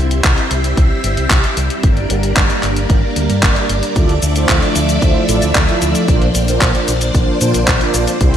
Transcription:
Already playing: fingered electric bass C2, string machine G3 C4 E4 C5 E5
0.11 closed hi-hat
0.24 fingered electric bass C2, kick, clap, closed hi-hat
0.38 closed hi-hat
0.51 fingered electric bass C2, closed hi-hat
0.64 closed hi-hat
0.77 fingered electric bass C2, kick, closed hi-hat
1.04 fingered electric bass G1, closed hi-hat
1.17 fingered electric bass C2, closed hi-hat
1.30 fingered electric bass C2, kick, clap, closed hi-hat
1.44 closed hi-hat
1.57 fingered electric bass C2, closed hi-hat
1.70 closed hi-hat
1.83 fingered electric bass G1, string machine A#3 D4 A#4 D5, kick, closed hi-hat
1.97 closed hi-hat
2.10 fingered electric bass G1, closed hi-hat
2.23 closed hi-hat
2.37 fingered electric bass G1, kick, clap, closed hi-hat
2.50 closed hi-hat
2.63 fingered electric bass G1, clap, closed hi-hat
2.76 closed hi-hat
2.90 fingered electric bass G1, kick, closed hi-hat
3.16 fingered electric bass D2, closed hi-hat
3.29 fingered electric bass G2, closed hi-hat
3.43 fingered electric bass G1, kick, clap, closed hi-hat
3.56 closed hi-hat
3.69 fingered electric bass G1, closed hi-hat
3.83 closed hi-hat
3.96 fingered electric bass D2, string machine F3 A3 E5, analog polysynth E4 F4 A4 D5, kick, closed hi-hat, cabasa
4.09 closed hi-hat
4.22 fingered electric bass D2, closed hi-hat, cabasa
4.36 analog polysynth E4 F4 A4 C5, closed hi-hat, cabasa
4.49 fingered electric bass D2, kick, clap, closed hi-hat, cabasa
4.62 analog polysynth E4 F4 A4 D5, closed hi-hat
4.76 fingered electric bass D2, closed hi-hat, cabasa
4.89 closed hi-hat, cabasa
5.02 fingered electric bass D2, analog polysynth E4 F4 A4 C5, kick, closed hi-hat, cabasa
5.29 fingered electric bass A1, analog polysynth E4 F4 A4 D5, closed hi-hat, cabasa
5.42 fingered electric bass D2, closed hi-hat, cabasa
5.55 fingered electric bass D2, kick, clap, closed hi-hat, cabasa
5.68 analog polysynth E4 F4 A4 E5, closed hi-hat
5.82 fingered electric bass D2, closed hi-hat, cabasa
5.95 closed hi-hat, cabasa
6.08 fingered electric bass A#1, string machine A#3 C5 D5, analog polysynth D4 F4 A#4 C5, kick, closed hi-hat, cabasa
6.22 closed hi-hat
6.35 fingered electric bass A#1, closed hi-hat, cabasa
6.48 analog polysynth D4 F4 A#4 C5, closed hi-hat, cabasa
6.61 fingered electric bass A#1, kick, clap, closed hi-hat, cabasa
6.75 analog polysynth D4 F4 A#4 C5, closed hi-hat
6.88 fingered electric bass A#1, closed hi-hat, cabasa
7.01 closed hi-hat, cabasa
7.15 fingered electric bass A#1, analog polysynth D4 F4 A#4 C5, kick, closed hi-hat, cabasa
7.41 fingered electric bass A#2, analog polysynth D4 F4 A#4 C5, closed hi-hat, cabasa
7.54 fingered electric bass A#1, closed hi-hat, cabasa
7.68 fingered electric bass A#1, kick, clap, closed hi-hat, cabasa
7.81 analog polysynth D4 F4 A#4 D5, closed hi-hat
7.94 fingered electric bass A#1, closed hi-hat, cabasa
8.07 closed hi-hat, cabasa
8.21 fingered electric bass C2, string machine G3 C4 E4 E5, analog polysynth C4 E4 G4 C5, kick, closed hi-hat, cabasa

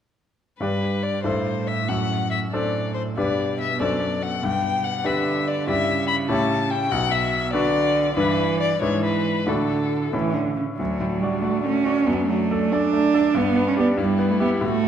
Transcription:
0.59 grand piano G2 D4 G4 D5, cello G2, violin B4
1.03 violin D5
1.24 grand piano G2 E4 A4 C5, cello A2, violin C5
1.67 violin E5
1.88 grand piano F#2, violin F#5
2.31 violin E5
2.52 cello A2, grand piano D4 A4 C5, violin D5
2.94 violin C5
3.16 grand piano G2 D4 G4 B4, cello B2, violin D5
3.60 violin E5
3.80 grand piano F#2 D4 A4 C5, violin D5
4.22 violin F#5
4.41 grand piano G2, cello B2, violin G5
4.84 violin F#5
5.04 cello D3, grand piano D4 G4 B4, violin E5
5.48 violin D5
5.67 grand piano G2 E4 G4 D5, cello C#3, violin E5
6.07 violin B5
6.29 grand piano A2 E4 G4 C#5, violin A5
6.70 violin G5
6.91 grand piano B1, cello B2, violin F#5
7.12 violin E5
7.53 cello D3, grand piano D4 F#4 B4, violin D5
8.16 grand piano G2 D4 E4 B4, cello E3, violin B4
8.60 violin D5
8.82 grand piano G#2 D4 E4 B4, cello E3, violin C#5
9.04 violin B4
9.47 grand piano A2 D4 F#4 D5, cello D3, violin A4
10.13 grand piano A2 C#4 E4 E5, cello E3
10.34 cello D3
10.56 cello C#3
10.78 grand piano D2, cello F#3, violin D4
11.00 grand piano A2
11.21 cello G3, grand piano F#4 D5
11.42 cello A3, grand piano F#4 D5
11.65 grand piano A3, cello C#4
11.86 grand piano F#4 D5
12.07 grand piano F#2, cello B3
12.28 grand piano F#3, cello A3
12.51 grand piano A4 D5
12.72 cello D4, grand piano A4 D5
12.93 grand piano A3
13.14 grand piano A4 D5
13.35 grand piano G2, cello B3, violin D4
13.56 grand piano B3
13.68 cello C#4
13.77 cello B3, grand piano G4 D5
13.97 grand piano G2, cello G3, violin E4
14.19 grand piano B3
14.31 cello A3
14.40 cello B3, grand piano G4 E5
14.61 grand piano A2, cello A3, violin F#4
14.83 grand piano A3

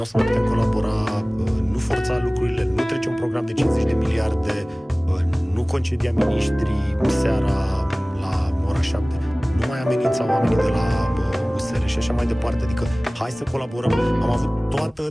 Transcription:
0.15 upright piano A2 A3
0.19 sub bass A1, upright piano C4 F#4, hollow-body jazz guitar B4, cajon bass
0.25 upright piano B4
0.43 cajon slap
0.62 cajon bass
0.87 cajon slap
1.07 cajon slap
1.30 sub bass B1, cajon slap
1.47 sub bass B1, cajon bass
1.73 cajon slap
1.91 hollow-body jazz guitar F#4, cajon bass
2.15 cajon slap
2.35 cajon slap
2.58 sub bass B1, cajon bass
2.78 hollow-body jazz guitar E4, cajon slap
3.01 cajon slap
3.21 cajon slap
3.44 cajon slap
3.58 upright piano D3 A3 C4
3.62 sub bass D2, upright piano E4 F#4, cajon bass
3.68 upright piano B4
3.86 cajon slap
4.05 cajon bass
4.30 cajon slap
4.49 cajon slap
4.72 sub bass E2, cajon slap
4.90 sub bass E2, cajon bass
5.16 cajon slap
5.33 cajon bass
5.58 cajon slap
5.77 cajon slap
6.00 sub bass E2, cajon bass
6.17 sub bass C#2, upright piano C#3 G#3 D#4 E4
6.21 upright piano C5, cajon slap
6.27 upright piano F4
6.64 cajon slap
6.87 cajon slap
7.00 upright piano C3 G3, ambient pad C3
7.04 sub bass C2, ambient pad B3 D4 E4, upright piano D4 E4, cajon bass
7.10 upright piano B4
7.29 cajon slap
7.48 cajon bass
7.73 cajon slap
7.90 finger snap, cajon slap
8.14 sub bass D2, cajon slap
8.33 sub bass D2, cajon bass
8.59 cajon slap
8.76 cajon bass
9.01 cajon slap
9.20 cajon slap
9.43 sub bass D2, cajon bass
9.62 finger snap, cajon slap
9.86 upright piano F#4 D5, cajon slap
10.05 upright piano G4 E5, cajon slap
10.28 upright piano B4 G5, cajon slap
10.42 upright piano A#2 F3
10.47 sub bass A#1, ambient pad A#3 A4 C5 D5, upright piano D4 A4, cajon bass
10.52 upright piano A#4
10.59 upright piano C5
10.71 cajon slap
10.91 cajon bass
11.14 cajon slap
11.33 finger snap, cajon slap
11.57 sub bass C2, cajon slap
11.75 sub bass C2, cajon bass
12.01 cajon slap
12.19 cajon bass
12.43 cajon slap
12.62 cajon slap
12.86 sub bass C2, cajon bass
13.04 finger snap, cajon slap
13.29 cajon slap
13.47 cajon bass
13.72 cajon slap
13.85 upright piano A2 E3
13.90 sub bass A1, upright piano B3 F#4, hollow-body jazz guitar B4, cajon bass
13.95 upright piano C4 B4
14.14 cajon slap
14.33 cajon bass
14.58 cajon slap
14.77 cajon slap

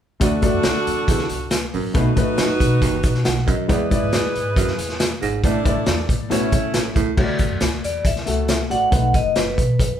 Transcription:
0.20 baritone saxophone D2, upright bass D2, grand piano A3 F#4 D5, saxophone section D4 F#4 A4, kick, closed hi-hat
0.42 grand piano A3 F#4 D5, kick, closed hi-hat
0.54 upright bass F#2
0.63 upright bass D2, snare, closed hi-hat
0.87 upright bass E2, closed hi-hat
1.08 upright bass D2, baritone saxophone E2, kick, closed hi-hat
1.19 snare
1.29 upright bass C#2, closed hi-hat
1.51 snare, closed hi-hat
1.73 upright bass A1, baritone saxophone F#2, open hi-hat
1.94 upright bass B1, baritone saxophone B2, grand piano A3 D#4 B4, saxophone section D#4 F#4 B4, kick, closed hi-hat
2.16 upright bass A1, grand piano A3 D#4 B4, kick, closed hi-hat
2.38 upright bass F#1, snare, closed hi-hat
2.60 upright bass B2, kick, closed hi-hat
2.81 upright bass F#1, baritone saxophone D#2, kick, closed hi-hat
3.03 upright bass B2, kick, closed hi-hat
3.15 snare
3.25 upright bass B1, grand piano F#5, snare, closed hi-hat
3.47 baritone saxophone F#2, grand piano D#5, kick, closed hi-hat
3.68 baritone saxophone E2, upright bass E2, grand piano G#3 E4 D5, saxophone section E4 G#4 B4, kick, closed hi-hat
3.90 grand piano G#3 E4 D5, kick, closed hi-hat
4.03 upright bass G#2
4.12 upright bass E2, snare, closed hi-hat
4.35 upright bass G#2, closed hi-hat
4.56 baritone saxophone F#2, upright bass F#2, kick, closed hi-hat
4.67 snare
4.79 upright bass E2, closed hi-hat
4.89 snare
5.00 snare, closed hi-hat
5.22 upright bass G#1, baritone saxophone G#2, closed hi-hat
5.43 upright bass A1, baritone saxophone A2, grand piano A3 E4 D5, saxophone section D4 E4 A4, kick, closed hi-hat
5.64 grand piano A3 E4 D5, kick, closed hi-hat
5.77 upright bass A1
5.86 upright bass E2, snare, closed hi-hat
6.09 upright bass A2, kick, closed hi-hat
6.30 upright bass A1, baritone saxophone B2, grand piano A3 E4 C#5, saxophone section A3 C#4 E4, closed hi-hat
6.52 upright bass A2, kick, closed hi-hat
6.74 upright bass A1, snare, closed hi-hat
6.95 upright bass C#2, baritone saxophone A2, kick, closed hi-hat
7.17 upright bass D2, grand piano A3 F#4 C#5, kick, crash
7.23 grand piano D5
7.39 kick, closed hi-hat
7.51 upright bass F#2
7.60 upright bass D2, snare, closed hi-hat
7.83 upright bass E2, vibraphone D5, closed hi-hat
8.05 upright bass D2, vibraphone E5, kick, closed hi-hat
8.16 snare
8.26 upright bass C#2, grand piano A3 F#4 A4, closed hi-hat
8.48 snare, closed hi-hat
8.70 upright bass A1, grand piano A3 F#4 D5, vibraphone F#5, closed hi-hat
8.91 upright bass B1, grand piano A3 D#4 B4, kick, closed hi-hat
9.14 upright bass F#1, vibraphone D#5, kick, closed hi-hat
9.36 upright bass F#1, vibraphone B4, snare, closed hi-hat
9.58 upright bass B2, kick, closed hi-hat
9.79 upright bass F#1, kick, closed hi-hat

